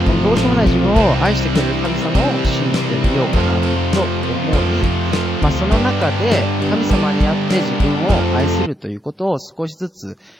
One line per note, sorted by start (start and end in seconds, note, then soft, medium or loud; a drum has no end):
0.00 0.35 F2 loud
0.00 0.36 C3 loud
0.00 0.37 F3 loud
0.00 0.91 F3 medium
0.00 0.91 A3 medium
0.00 0.91 C4 medium
0.00 0.25 F4 medium
0.00 0.25 A4 medium
0.00 0.19 A4 medium
0.00 0.25 C5 medium
0.05 0.34 G1 medium
0.05 0.36 F3 medium
0.05 0.36 A3 medium
0.05 0.38 C4 medium
0.05 0.38 F4 medium
0.05 kick medium
0.05 crash soft
0.20 0.35 G4 medium
0.35 0.63 A1 medium
0.35 0.81 F2 loud
0.35 0.81 C3 medium
0.35 0.53 F3 medium
0.35 0.52 A3 loud
0.35 0.52 C4 loud
0.35 0.94 F4 loud
0.35 0.84 F4 medium
0.35 0.50 F4 medium
0.35 0.84 A4 medium
0.35 0.84 C5 medium
0.35 snare loud
0.35 cowbell medium
0.35 crash medium
0.51 0.65 F3 medium
0.51 0.66 A3 medium
0.51 0.67 C4 medium
0.51 0.67 F4 medium
0.66 0.93 B1 medium
0.66 0.94 F2 medium
0.66 0.94 C3 medium
0.66 0.83 F3 medium
0.66 0.81 A3 medium
0.66 0.82 C4 medium
0.66 0.80 F4 medium
0.66 kick medium
0.66 crash medium
0.81 0.95 F3 medium
0.81 0.95 A3 medium
0.81 0.97 C4 medium
0.81 0.94 F4 medium
0.94 1.97 C2 medium
0.94 2.12 C3 medium
0.94 1.55 C3 medium
0.94 3.30 E3 medium
0.94 1.24 E3 loud
0.94 1.25 G3 medium
0.94 3.30 G3 medium
0.94 2.14 G3 loud
0.94 1.27 C4 loud
0.94 3.31 C4 medium
0.94 1.43 E4 medium
0.94 1.27 E4 loud
0.94 1.44 G4 medium
0.94 1.44 C5 medium
0.94 kick loud
0.94 cowbell loud
0.94 crash medium
0.98 2.17 C4 loud
1.25 1.55 E3 medium
1.25 1.42 G3 medium
1.25 1.41 C4 medium
1.25 1.39 E4 medium
1.25 crash medium
1.40 1.57 G3 medium
1.40 1.58 C4 medium
1.40 1.58 E4 medium
1.52 2.15 C3 medium
1.52 1.56 C#4 medium
1.52 2.03 E4 medium
1.52 2.03 G4 medium
1.52 snare medium
1.52 crash medium
1.56 1.84 E3 medium
1.56 1.85 G3 medium
1.56 1.87 C4 loud
1.56 1.85 D4 loud
1.56 1.87 E4 medium
1.56 2.04 C5 medium
1.56 cowbell medium
1.85 2.13 C3 medium
1.85 2.30 E3 medium
1.85 2.02 G3 medium
1.85 2.01 C4 medium
1.85 1.99 E4 medium
1.85 2.00 G4 medium
1.85 cowbell medium
1.85 crash medium
2.00 2.31 G3 medium
2.00 2.30 C4 medium
2.00 2.28 E4 medium
2.00 2.14 A#4 medium
2.00 snare soft
2.14 2.73 C3 medium
2.14 2.40 C3 medium
2.14 2.74 G3 loud
2.14 2.74 C4 loud
2.14 2.62 E4 medium
2.14 2.62 G4 medium
2.14 2.29 C5 medium
2.14 2.63 D5 medium
2.14 kick medium
2.14 cowbell loud
2.14 crash medium
2.30 2.44 G3 medium
2.30 2.45 C4 medium
2.30 2.46 E4 medium
2.30 2.45 G4 medium
2.44 3.20 C3 medium
2.44 2.74 E3 medium
2.44 2.75 G3 medium
2.44 2.75 C4 medium
2.44 2.76 E4 medium
2.44 2.60 A#4 loud
2.44 kick medium
2.44 crash medium
2.61 2.75 C5 medium
2.74 3.19 C3 medium
2.74 3.01 E3 loud
2.74 2.90 G3 medium
2.74 2.89 C4 loud
2.74 3.22 E4 medium
2.74 2.87 E4 loud
2.74 3.22 G4 medium
2.74 3.23 C5 medium
2.74 2.89 D5 medium
2.74 snare loud
2.74 cowbell medium
2.74 crash medium
2.89 3.02 G3 medium
2.89 3.03 C4 medium
2.89 3.04 E4 medium
2.89 3.04 A#4 medium
3.02 3.32 C3 medium
3.02 3.31 E3 medium
3.02 3.19 G3 medium
3.02 3.18 C4 medium
3.02 3.16 E4 medium
3.02 3.18 C5 medium
3.02 kick medium
3.02 crash medium
3.17 3.33 G3 medium
3.17 3.32 C4 medium
3.17 3.31 E4 medium
3.17 3.34 D5 loud
3.32 3.91 F2 medium
3.32 4.50 F2 medium
3.32 4.35 F2 loud
3.32 3.91 C3 loud
3.32 4.52 C3 medium
3.32 3.61 F3 medium
3.32 3.74 F3 medium
3.32 3.62 A3 medium
3.32 3.63 C4 loud
3.32 3.81 F4 medium
3.32 3.64 F4 loud
3.32 3.82 A4 medium
3.32 3.82 C5 medium
3.32 kick loud
3.32 cowbell loud
3.32 crash medium
3.36 4.52 F3 loud
3.36 3.75 A3 medium
3.36 3.75 C4 medium
3.36 3.50 F5 medium
3.51 3.64 C5 medium
3.62 3.79 F3 medium
3.62 3.78 A3 medium
3.62 3.77 C4 medium
3.62 3.76 F4 medium
3.62 3.66 B4 medium
3.62 crash medium
3.68 4.81 C5 loud
3.77 3.92 F3 medium
3.77 3.92 A3 medium
3.77 3.93 C4 medium
3.77 3.93 F4 medium
3.92 4.52 F2 medium
3.92 4.52 C3 medium
3.92 4.20 F3 loud
3.92 4.21 A3 loud
3.92 4.22 C4 medium
3.92 4.42 F4 medium
3.92 4.24 F4 medium
3.92 4.42 A4 medium
3.92 4.42 C5 medium
3.92 snare loud
3.92 cowbell medium
3.92 crash medium
4.21 4.51 F2 loud
4.21 4.52 C3 loud
4.21 4.38 F3 medium
4.21 4.37 A3 medium
4.21 4.36 C4 medium
4.21 4.35 F4 medium
4.21 cowbell medium
4.21 crash medium
4.36 4.67 F3 medium
4.36 4.66 A3 medium
4.36 4.65 C4 medium
4.36 4.64 F4 medium
4.52 5.10 F2 loud
4.52 4.78 F2 medium
4.52 5.10 C3 loud
4.52 5.11 F3 loud
4.52 5.01 F4 medium
4.52 5.01 A4 medium
4.52 5.01 C5 loud
4.52 kick medium
4.52 cowbell medium
4.52 crash medium
4.65 4.79 F3 medium
4.65 4.80 A3 medium
4.65 4.81 C4 medium
4.65 4.83 F4 medium
4.80 5.33 F2 medium
4.80 5.10 F3 medium
4.80 5.11 A3 medium
4.80 5.12 C4 medium
4.80 5.12 F4 medium
4.80 kick medium
4.80 crash medium
5.10 5.56 F2 medium
5.10 5.56 C3 medium
5.10 5.27 F3 medium
5.10 5.26 A3 loud
5.10 5.26 C4 loud
5.10 5.60 F4 medium
5.10 5.25 F4 loud
5.10 5.61 A4 medium
5.10 5.61 C5 loud
5.10 snare loud
5.10 cowbell medium
5.10 crash medium
5.26 5.39 F3 medium
5.26 5.40 A3 medium
5.26 5.41 C4 medium
5.26 5.42 F4 medium
5.40 5.67 D2 medium
5.40 5.69 F2 medium
5.40 5.70 C3 medium
5.40 5.58 F3 medium
5.40 5.57 A3 medium
5.40 5.56 C4 medium
5.40 5.55 F4 medium
5.40 kick medium
5.40 crash medium
5.56 5.71 F3 medium
5.56 5.71 A3 medium
5.56 5.70 C4 medium
5.56 5.70 F4 medium
5.70 6.29 G2 loud
5.70 6.88 G2 loud
5.70 6.73 G2 loud
5.70 6.29 D3 medium
5.70 6.89 D3 medium
5.70 5.99 G3 loud
5.70 6.00 B3 loud
5.70 6.19 D4 medium
5.70 6.01 D4 loud
5.70 6.19 G4 medium
5.70 6.02 G4 loud
5.70 6.20 B4 loud
5.70 kick loud
5.70 cowbell loud
5.70 crash medium
5.75 6.90 G3 loud
6.00 6.17 G3 medium
6.00 6.17 B3 medium
6.00 6.16 D4 medium
6.00 6.15 G4 medium
6.00 crash medium
6.16 6.30 G3 medium
6.16 6.31 B3 medium
6.16 6.31 D4 medium
6.16 6.32 G4 medium
6.27 6.90 G2 loud
6.27 6.90 D3 loud
6.27 6.31 C#4 medium
6.27 cowbell medium
6.31 6.59 G3 loud
6.31 6.60 B3 medium
6.31 6.60 D4 loud
6.31 6.79 D4 medium
6.31 6.61 D4 loud
6.31 6.79 G4 medium
6.31 6.61 G4 loud
6.31 6.80 B4 medium
6.31 snare loud
6.31 crash medium
6.59 6.88 G2 loud
6.59 6.89 D3 medium
6.59 7.01 D3 medium
6.59 6.77 G3 medium
6.59 7.00 G3 medium
6.59 6.76 B3 medium
6.59 7.01 B3 medium
6.59 6.75 D4 medium
6.59 6.75 G4 medium
6.59 6.74 G4 medium
6.59 cowbell medium
6.59 crash medium
6.75 7.06 G3 medium
6.75 7.05 B3 medium
6.75 7.05 D4 medium
6.75 7.04 G4 medium
6.75 6.89 A#4 loud
6.90 7.47 G2 loud
6.90 7.48 D3 loud
6.90 7.49 G3 loud
6.90 7.16 G3 loud
6.90 7.38 D4 medium
6.90 7.38 G4 medium
6.90 7.38 A4 medium
6.90 7.04 D5 loud
6.90 kick medium
6.90 cowbell medium
6.90 crash medium
7.05 7.19 G3 medium
7.05 7.19 B3 medium
7.05 7.20 D4 medium
7.05 7.19 G4 medium
7.05 7.21 G4 medium
7.20 7.50 G3 medium
7.20 7.96 G3 medium
7.20 7.50 B3 medium
7.20 7.51 D4 medium
7.20 7.51 G4 medium
7.20 7.35 A#4 loud
7.20 kick medium
7.20 crash medium
7.35 7.49 D5 medium
7.49 7.94 G2 medium
7.49 7.95 D3 medium
7.49 7.68 G3 medium
7.49 7.67 B3 loud
7.49 7.98 D4 medium
7.49 7.66 D4 medium
7.49 7.98 G4 medium
7.49 7.64 G4 loud
7.49 7.98 B4 medium
7.49 7.64 D5 loud
7.49 snare loud
7.49 cowbell medium
7.49 crash medium
7.65 7.78 G3 medium
7.65 7.80 B3 medium
7.65 7.81 D4 medium
7.65 7.82 G4 medium
7.65 7.79 A#4 loud
7.78 8.07 G2 medium
7.78 8.07 D3 medium
7.78 7.97 G3 medium
7.78 7.96 B3 medium
7.78 7.94 D5 medium
7.78 kick medium
7.78 crash medium
7.82 7.95 D4 medium
7.82 7.94 G4 medium
7.95 8.09 G3 medium
7.95 8.09 B3 medium
7.95 8.08 D4 medium
7.95 8.08 G4 medium
7.95 8.09 D5 loud
8.09 8.67 F2 medium
8.09 8.67 F2 loud
8.09 8.67 C3 medium
8.09 8.67 F3 medium
8.09 8.39 F3 loud
8.09 8.67 F3 loud
8.09 8.67 A3 medium
8.09 8.67 C4 medium
8.09 8.40 C4 medium
8.09 8.57 F4 medium
8.09 8.41 F4 medium
8.09 8.58 A4 medium
8.09 8.42 A4 loud
8.09 8.58 C5 medium
8.09 8.23 F5 loud
8.09 kick loud
8.09 cowbell loud
8.09 crash medium
8.24 8.38 C5 medium
8.34 8.38 G#4 medium
8.39 8.67 F3 medium
8.39 8.57 C4 medium
8.39 8.55 F4 medium
8.39 8.67 A4 loud
8.39 crash medium
8.43 8.53 A4 medium
8.55 8.67 C4 medium
8.55 8.67 F4 medium
8.55 8.67 A4 medium